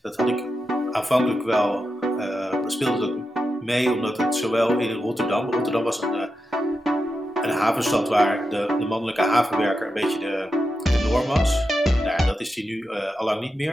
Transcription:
0.19 0.65 B3 medium
0.19 0.65 D4 medium
0.19 0.65 F#4 loud
0.69 0.91 B3 medium
0.69 0.91 D4 medium
0.69 0.91 F#4 medium
1.19 1.41 B3 medium
1.19 1.41 D4 medium
1.19 1.41 F#4 medium
1.52 1.98 B3 medium
1.52 1.99 D4 medium
1.52 1.99 F#4 loud
2.02 2.49 B3 medium
2.02 2.49 D4 medium
2.02 2.49 F#4 medium
2.53 2.83 B3 medium
2.53 2.83 D4 medium
2.53 2.84 F#4 medium
2.86 3.32 B3 medium
2.86 3.32 D4 medium
2.86 3.32 F#4 loud
3.36 3.58 B3 medium
3.36 3.58 D4 medium
3.36 3.58 F#4 medium
3.86 4.08 B3 medium
3.86 4.08 D4 medium
3.86 4.08 F#4 medium
4.19 4.65 B3 medium
4.19 4.66 D4 medium
4.19 4.66 F#4 loud
4.69 5.15 B3 medium
4.69 5.15 D4 medium
4.69 5.16 F#4 medium
5.19 5.50 B3 medium
5.19 5.50 D4 medium
5.19 5.50 F#4 medium
5.53 5.99 D4 medium
5.53 5.99 E4 medium
5.53 5.99 F#4 loud
6.02 6.24 D4 medium
6.02 6.24 E4 medium
6.02 6.25 F#4 medium
6.53 6.74 D4 medium
6.53 6.75 E4 medium
6.53 6.75 F#4 medium
6.86 7.32 D4 medium
6.86 7.32 E4 medium
6.86 7.32 F#4 loud
7.36 7.82 D4 medium
7.36 7.82 E4 medium
7.36 7.82 F#4 medium
7.86 8.17 D4 medium
7.86 8.17 E4 medium
7.86 8.17 F#4 medium
8.19 8.65 D4 medium
8.19 8.65 E4 medium
8.19 8.65 F#4 loud
8.69 8.91 D4 medium
8.69 8.91 E4 medium
8.69 8.91 F#4 medium
9.19 9.41 D4 medium
9.19 9.41 E4 medium
9.19 9.41 F#4 medium
9.52 9.99 D4 medium
9.52 9.99 E4 medium
9.52 9.99 F#4 loud
10.02 10.49 D4 medium
10.02 10.49 E4 medium
10.02 10.49 F#4 medium
10.52 10.83 D4 medium
10.52 10.83 E4 medium
10.52 10.83 F#4 medium
10.85 11.17 B1 loud
10.85 11.32 B3 medium
10.85 11.32 D4 medium
10.85 11.32 F#4 loud
10.85 10.98 D5 loud
10.85 kick loud
10.85 crash medium
11.35 11.66 A1 medium
11.35 11.58 B3 medium
11.35 11.58 D4 medium
11.35 11.58 F#4 medium
11.35 11.48 E5 medium
11.35 kick medium
11.70 11.82 D5 medium
11.86 12.01 B1 medium
11.86 12.08 B3 medium
11.86 12.08 D4 medium
11.86 12.08 F#4 medium
11.86 11.98 E5 medium
11.86 kick loud
11.86 snare loud
12.19 12.32 B3 loud
12.19 12.32 D4 medium
12.19 12.32 F#4 loud
12.19 12.31 F#5 medium
12.19 kick medium

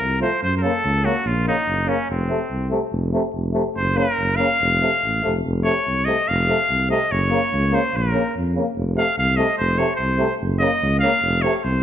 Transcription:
0.00 0.24 C2 medium
0.00 0.21 A#4 loud
0.21 0.29 F3 medium
0.21 0.29 A3 medium
0.21 0.41 C5 loud
0.43 0.65 F#2 medium
0.43 0.55 C5 loud
0.57 0.64 A#4 medium
0.62 0.70 C#3 medium
0.62 0.73 A#3 medium
0.62 1.07 A4 loud
0.84 1.07 C#2 medium
1.04 1.13 C#3 medium
1.04 1.14 A#3 medium
1.04 1.28 F#4 medium
1.25 1.48 A#1 medium
1.25 1.47 F4 medium
1.46 1.55 C#3 medium
1.46 1.55 A#3 medium
1.46 1.90 D#4 medium
1.66 1.90 F#1 medium
1.87 1.96 C#3 medium
1.87 1.97 A#3 medium
1.87 2.10 C#4 medium
2.09 2.32 F1 medium
2.09 2.69 C4 medium
2.29 2.38 C3 medium
2.29 2.38 A3 medium
2.50 2.74 C2 medium
2.71 2.80 C3 medium
2.71 2.79 A3 medium
2.92 3.15 F1 medium
3.13 3.22 C3 medium
3.13 3.21 A3 medium
3.34 3.58 F1 medium
3.53 3.63 C3 medium
3.53 3.62 A3 medium
3.76 4.00 F#1 medium
3.76 3.99 C5 loud
3.95 4.06 C#3 medium
3.95 4.04 A#3 medium
3.95 4.38 A#4 loud
4.18 4.41 F#1 medium
4.36 4.48 C#3 medium
4.36 4.46 A#3 medium
4.36 5.42 F5 loud
4.61 4.84 F1 medium
4.80 4.89 C3 medium
4.80 4.89 A3 medium
5.03 5.21 A1 medium
5.23 5.43 F1 medium
5.23 5.32 C3 medium
5.23 5.31 A3 medium
5.45 5.68 F1 loud
5.63 5.74 C3 medium
5.63 5.72 A3 medium
5.63 6.07 C#5 loud
5.87 6.09 C2 medium
6.05 6.15 C3 medium
6.05 6.15 A3 medium
6.05 6.30 D#5 loud
6.28 6.51 F1 loud
6.28 6.90 F5 loud
6.48 6.56 C3 medium
6.48 6.57 A3 medium
6.69 6.92 C2 medium
6.89 6.98 C3 medium
6.89 6.98 A3 medium
6.89 7.13 D#5 medium
7.11 7.34 F#1 medium
7.11 7.76 C#5 loud
7.30 7.40 C#3 medium
7.30 7.39 A#3 medium
7.53 7.75 C#2 medium
7.71 7.82 C#3 medium
7.71 7.80 A#3 medium
7.71 7.98 C5 medium
7.94 8.17 A#1 medium
7.94 8.36 A#4 medium
8.13 8.21 C#3 medium
8.13 8.22 A#3 medium
8.36 8.58 F2 medium
8.55 8.63 C#3 medium
8.55 8.65 A#3 medium
8.77 8.99 F1 medium
8.96 9.04 C3 medium
8.96 9.05 A3 medium
8.96 9.16 F5 loud
9.18 9.40 C2 medium
9.18 9.38 F5 loud
9.37 9.46 C3 medium
9.37 9.46 A3 medium
9.37 9.57 D#5 medium
9.58 9.81 F1 medium
9.58 9.80 C5 medium
9.77 9.86 C3 medium
9.77 9.87 A3 medium
9.77 9.95 C#5 medium
9.96 10.36 C5 medium
10.00 10.22 C2 medium
10.18 10.26 C3 medium
10.18 10.27 A3 medium
10.41 10.64 F#1 loud
10.58 10.69 C#3 medium
10.58 10.69 A#3 medium
10.58 10.98 D#5 loud
10.82 11.05 C#2 medium
10.99 11.10 C#3 medium
10.99 11.43 F5 loud
11.04 11.12 A#3 medium
11.23 11.45 F1 medium
11.42 11.52 C3 medium
11.42 11.52 A3 medium
11.42 11.57 C#5 loud
11.57 11.65 C#5 medium
11.63 11.82 C2 medium
11.63 11.82 C5 medium

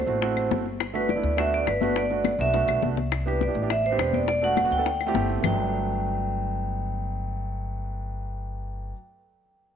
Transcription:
0.00 0.48 C5 medium
0.06 0.48 A1 medium
0.06 0.17 A3 medium
0.06 0.17 C4 medium
0.06 0.18 E4 medium
0.06 0.18 F#4 medium
0.21 0.62 A3 medium
0.21 0.62 C4 medium
0.21 0.63 E4 medium
0.21 0.63 F#4 medium
0.21 high bongo medium
0.21 high conga soft
0.37 high bongo soft
0.37 high conga soft
0.37 claves medium
0.51 1.18 G1 medium
0.51 high bongo medium
0.51 low bongo medium
0.51 high conga medium
0.66 high bongo soft
0.66 high conga soft
0.80 high bongo medium
0.80 high conga soft
0.80 claves medium
0.94 1.09 A3 medium
0.94 1.09 B3 medium
0.94 1.10 D4 medium
0.94 1.10 F#4 medium
0.94 1.10 B4 medium
0.94 high conga soft
1.09 1.39 D5 medium
1.09 high bongo medium
1.09 high conga medium
1.16 1.31 A3 medium
1.16 1.31 B3 medium
1.16 1.31 D4 medium
1.16 1.32 E4 medium
1.23 1.64 D2 loud
1.23 high conga soft
1.37 1.68 A3 medium
1.37 1.68 B3 medium
1.37 1.68 D4 medium
1.37 1.69 F#4 medium
1.37 1.53 E5 medium
1.37 high bongo medium
1.37 high conga soft
1.37 claves medium
1.53 1.67 D5 medium
1.53 high conga soft
1.66 2.34 G1 medium
1.66 1.82 B4 medium
1.66 high bongo medium
1.66 low bongo medium
1.66 high conga soft
1.66 claves medium
1.81 2.01 A3 medium
1.81 2.01 B3 medium
1.81 2.02 D4 medium
1.81 2.02 F#4 medium
1.81 1.97 B4 medium
1.81 high conga medium
1.96 2.41 D5 medium
1.96 high bongo medium
1.96 high conga soft
2.10 2.30 A3 medium
2.10 2.31 B3 medium
2.10 2.31 D4 medium
2.10 2.31 F#4 medium
2.10 high bongo soft
2.10 high conga soft
2.24 high bongo medium
2.24 high conga medium
2.24 claves medium
2.39 2.66 B1 medium
2.39 2.49 A3 medium
2.39 2.49 B3 medium
2.39 2.50 D4 medium
2.39 2.50 F#4 medium
2.39 2.81 E5 medium
2.53 2.94 A3 medium
2.53 2.94 B3 medium
2.53 2.94 D4 medium
2.53 2.95 F#4 medium
2.53 high bongo medium
2.53 high conga soft
2.68 2.82 B1 medium
2.68 low bongo medium
2.68 high conga soft
2.68 claves medium
2.82 3.49 C2 medium
2.82 low bongo medium
2.82 high conga medium
2.97 low bongo medium
2.97 high conga soft
3.12 high bongo medium
3.12 high conga soft
3.12 claves medium
3.26 3.41 B3 medium
3.26 3.41 D4 medium
3.26 3.42 E4 medium
3.26 3.42 G4 medium
3.26 3.34 B4 medium
3.26 high conga soft
3.41 3.72 D5 medium
3.41 high bongo medium
3.41 high conga medium
3.47 3.58 B3 medium
3.47 3.58 D4 medium
3.47 3.58 E4 medium
3.47 3.58 G4 medium
3.55 3.95 A1 medium
3.55 high conga soft
3.61 3.69 B3 medium
3.61 3.69 D4 medium
3.61 3.70 E4 medium
3.61 3.70 G4 medium
3.70 3.85 E5 medium
3.70 high bongo medium
3.70 high conga soft
3.70 claves medium
3.84 4.15 C5 medium
3.84 high conga soft
3.91 4.27 B3 medium
3.91 4.27 C4 medium
3.91 4.27 D4 medium
3.91 4.27 G4 medium
3.98 4.65 E1 medium
3.98 high bongo medium
3.98 low bongo medium
3.98 high conga soft
3.98 claves medium
4.13 4.28 D5 medium
4.13 high conga medium
4.28 4.43 D5 medium
4.28 high bongo medium
4.28 high conga soft
4.42 4.57 A3 medium
4.42 4.57 B3 medium
4.42 4.58 D4 medium
4.42 4.58 F#4 medium
4.42 4.64 F#5 loud
4.42 high bongo soft
4.42 high conga soft
4.57 high bongo medium
4.57 high conga medium
4.57 claves medium
4.63 4.74 A3 medium
4.63 4.74 B3 medium
4.63 4.74 D4 medium
4.63 4.74 F#4 medium
4.63 4.72 F#5 medium
4.71 5.11 D2 medium
4.71 5.26 G5 medium
4.78 4.85 A3 medium
4.78 4.86 B3 medium
4.78 4.86 D4 medium
4.78 4.86 A4 medium
4.86 high bongo medium
4.86 high conga soft
5.00 high bongo soft
5.00 high conga soft
5.00 claves medium
5.07 5.39 A3 medium
5.07 5.43 C4 medium
5.07 5.43 E4 medium
5.07 5.43 G4 medium
5.14 5.40 G1 medium
5.14 high bongo medium
5.14 low bongo medium
5.14 high conga medium
5.30 high bongo soft
5.30 high conga soft
5.41 8.91 G1 medium
5.41 8.88 A3 medium
5.41 8.90 B3 medium
5.41 low bongo medium
5.41 low conga medium
5.41 claves medium
5.45 8.95 F#3 medium
5.45 8.93 D4 medium
5.45 8.93 G5 medium

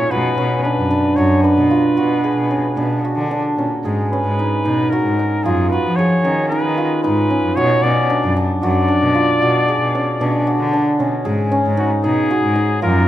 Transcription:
0.00 0.10 A#2 medium
0.00 0.37 C#4 medium
0.00 0.71 D#4 medium
0.00 0.17 F4 medium
0.00 1.56 G#4 medium
0.00 0.12 C#5 medium
0.11 0.35 B2 medium
0.11 1.17 F#4 medium
0.11 0.62 B4 medium
0.38 0.62 B2 medium
0.38 0.71 C#4 medium
0.63 0.90 D4 medium
0.63 1.18 B4 medium
0.78 1.01 F#2 medium
0.91 1.44 D4 medium
1.16 1.41 F#2 medium
1.16 1.76 F#4 medium
1.16 1.43 C#5 medium
1.44 2.57 D4 medium
1.44 3.00 B4 medium
1.57 1.81 B2 medium
1.70 2.03 F4 medium
1.97 2.32 B2 medium
1.97 3.04 F#4 medium
2.24 3.85 G#4 medium
2.36 2.60 B2 medium
2.51 2.83 C#4 soft
2.77 3.00 B2 medium
2.77 3.30 D4 medium
3.05 4.92 F#4 medium
3.16 3.40 D3 medium
3.31 3.64 D4 medium
3.57 3.69 A#2 soft
3.57 4.12 C#4 soft
3.84 4.08 G#2 medium
3.84 5.98 G#4 medium
4.12 6.24 C#4 medium
4.12 4.91 B4 medium
4.24 4.48 G#2 medium
4.39 4.65 D#4 medium
4.65 5.00 B2 medium
4.65 5.19 D#4 medium
4.90 5.51 F#4 medium
4.90 5.45 A#4 medium
5.05 5.28 G#2 medium
5.19 6.51 D#4 medium
5.44 5.80 F#2 medium
5.44 5.78 F4 medium
5.44 5.71 G#4 medium
5.70 6.83 F#4 medium
5.70 5.98 B4 medium
5.84 6.20 F3 medium
5.96 9.02 G#4 medium
5.96 6.48 C#5 medium
6.24 6.60 D#3 medium
6.24 7.30 C#4 medium
6.49 7.04 D#4 medium
6.49 6.99 B4 medium
6.64 6.88 D#3 medium
6.77 7.63 F4 medium
7.03 7.39 G#2 medium
7.03 8.16 D#4 medium
7.03 7.57 B4 medium
7.30 7.83 C#4 medium
7.44 7.56 F#2 medium
7.56 7.81 B2 medium
7.56 8.63 F#4 medium
7.56 7.84 C#5 medium
7.82 8.07 B2 medium
7.82 8.16 C#4 medium
7.82 8.35 D5 medium
8.10 8.36 D4 medium
8.24 8.47 F#2 medium
8.37 8.88 D4 medium
8.62 8.86 F#2 medium
8.62 9.21 F#4 medium
8.62 10.69 D5 medium
8.88 10.01 D4 medium
9.02 9.25 B2 medium
9.15 9.48 F4 medium
9.42 9.77 B2 medium
9.42 10.46 F#4 medium
9.68 11.25 G#4 medium
9.81 10.04 B2 medium
9.95 10.27 C#4 medium
10.20 10.44 B2 medium
10.20 10.73 D4 medium
10.47 12.30 F#4 medium
10.60 10.83 D3 medium
10.73 11.06 D4 medium
11.00 11.11 B2 medium
11.00 11.51 C#4 medium
11.25 11.49 G#2 medium
11.25 13.08 G#4 medium
11.52 13.08 C#4 medium
11.65 11.88 G#2 medium
11.77 12.04 D#4 medium
11.77 11.91 F#4 medium
12.04 12.39 B2 medium
12.04 12.55 D#4 medium
12.04 12.79 G#4 medium
12.30 12.88 F#4 medium
12.44 12.67 G#2 medium
12.56 13.08 D#4 medium
12.82 13.08 F#2 medium
12.82 13.08 F4 medium
12.82 13.08 A#4 medium

